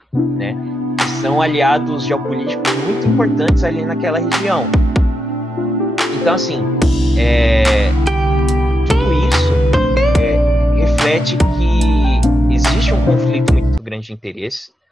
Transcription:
0.13 3.02 C3 medium
0.13 3.04 C3 medium
0.13 3.03 B3 medium
0.13 3.04 B3 medium
0.13 6.78 D4 medium
0.13 3.03 D4 medium
0.13 3.04 E4 medium
0.18 2.21 E4 medium
1.00 clap medium
2.24 2.46 A4 soft
2.24 2.45 C5 medium
2.47 2.65 B4 medium
2.47 2.64 D5 medium
2.66 2.87 G4 medium
2.66 2.87 B4 medium
2.66 clap loud
2.88 3.28 E4 medium
2.88 3.28 G4 medium
3.05 6.35 A#2 medium
3.05 6.37 A#2 medium
3.05 6.37 A3 medium
3.05 6.36 A3 medium
3.05 6.36 C4 medium
3.05 6.37 C4 medium
3.11 3.16 C#4 medium
3.17 5.57 D4 medium
3.48 kick medium
4.33 clap medium
4.74 kick medium
4.96 kick medium
5.57 5.79 D4 soft
5.57 5.78 F4 medium
5.80 5.98 E4 medium
5.80 5.98 G4 medium
5.99 6.20 F4 medium
5.99 6.20 A4 medium
5.99 clap loud
6.21 6.61 A4 medium
6.21 6.61 C5 medium
6.39 6.81 C3 medium
6.39 6.80 B3 medium
6.39 6.80 E4 medium
6.80 8.86 C2 loud
6.80 8.37 C3 medium
6.80 9.70 D3 medium
6.80 9.70 B3 medium
6.80 8.38 B3 medium
6.80 8.38 D4 medium
6.80 9.70 E4 medium
6.80 8.39 E4 medium
6.80 kick loud
6.80 closed hi-hat medium
6.80 crash medium
7.65 clap loud
7.65 closed hi-hat medium
8.07 8.91 G4 medium
8.07 closed hi-hat medium
8.49 closed hi-hat medium
8.89 9.33 C2 medium
8.89 9.68 C3 medium
8.89 9.68 B3 medium
8.89 9.69 D4 medium
8.89 9.69 G4 medium
8.89 9.74 B4 loud
8.89 kick medium
8.89 closed hi-hat medium
9.32 9.56 E2 medium
9.32 clap loud
9.32 closed hi-hat medium
9.54 9.73 C2 loud
9.72 10.13 A#1 loud
9.72 11.29 A#2 medium
9.72 13.04 C3 medium
9.72 11.30 A3 medium
9.72 13.04 A3 medium
9.72 11.30 C4 medium
9.72 13.04 D4 medium
9.72 11.31 D4 medium
9.72 9.96 C5 medium
9.72 kick medium
9.97 11.91 D5 medium
10.15 10.95 A#1 loud
10.15 kick loud
10.15 closed hi-hat medium
10.98 clap medium
10.98 closed hi-hat medium
11.40 13.03 A#1 loud
11.40 11.79 A#5 medium
11.40 kick medium
11.40 closed hi-hat medium
11.81 12.03 A5 medium
11.81 closed hi-hat medium
11.91 13.03 C5 medium
12.04 12.22 G5 medium
12.22 13.01 A#2 medium
12.22 13.01 A3 medium
12.22 13.02 C4 medium
12.22 13.02 D4 medium
12.22 12.62 F5 medium
12.22 closed hi-hat medium
12.65 12.86 E5 medium
12.65 clap loud
12.65 closed hi-hat medium
12.88 13.05 D5 medium
13.05 13.78 B2 medium
13.05 13.78 C3 medium
13.05 13.78 D3 medium
13.05 13.78 D4 medium
13.05 13.78 E4 loud
13.05 13.45 C5 medium
13.05 13.78 E5 medium
13.48 13.78 C2 loud
13.48 kick loud
13.48 closed hi-hat medium

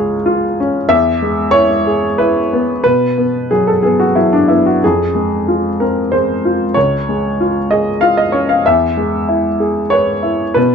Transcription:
0.00 0.85 C#2 medium
0.00 0.91 G#3 soft
0.00 0.13 F4 soft
0.00 0.45 G#4 soft
0.00 0.57 C#5 medium
0.26 0.76 F4 soft
0.60 0.91 C#4 soft
0.89 2.80 E2 medium
0.89 1.53 E5 loud
1.22 1.73 G#3 soft
1.51 2.04 E4 medium
1.51 2.17 C#5 loud
1.87 2.38 G#4 soft
2.18 2.71 E4 soft
2.18 2.82 B4 medium
2.53 2.85 B3 soft
2.84 4.79 B2 soft
2.84 3.50 B4 medium
3.18 3.70 B3 soft
3.51 4.04 F#3 soft
3.51 3.67 G#4 medium
3.67 3.83 A4 medium
3.83 4.36 B3 soft
3.83 3.99 G#4 medium
4.00 4.16 F#4 medium
4.15 4.69 F#3 soft
4.15 4.32 E4 medium
4.33 4.49 D4 medium
4.48 4.82 B3 soft
4.48 4.65 E4 medium
4.66 4.82 F#4 medium
4.84 6.73 F2 soft
4.84 5.81 G#4 medium
5.15 5.67 G#3 soft
5.48 6.00 F4 soft
5.80 6.32 C4 soft
5.80 6.12 A#4 medium
6.12 6.63 G#3 soft
6.12 6.75 C5 medium
6.45 6.76 F4 soft
6.74 8.61 C#2 soft
6.74 7.69 C#5 medium
7.09 7.58 G#3 soft
7.41 7.89 F4 soft
7.71 8.21 G#4 soft
7.71 8.02 D#5 medium
8.01 8.52 F4 soft
8.01 8.17 F5 medium
8.17 8.33 D#5 medium
8.32 8.65 C#4 soft
8.32 8.48 C#5 medium
8.49 8.64 F5 medium
8.66 10.54 E2 medium
8.66 9.93 E5 medium
8.97 9.47 G#3 soft
9.29 9.80 E4 soft
9.60 10.12 G#4 soft
9.90 10.44 B4 soft
9.90 10.55 C#5 medium
10.23 10.56 E4 soft
10.54 10.75 B2 medium
10.54 10.75 B4 medium

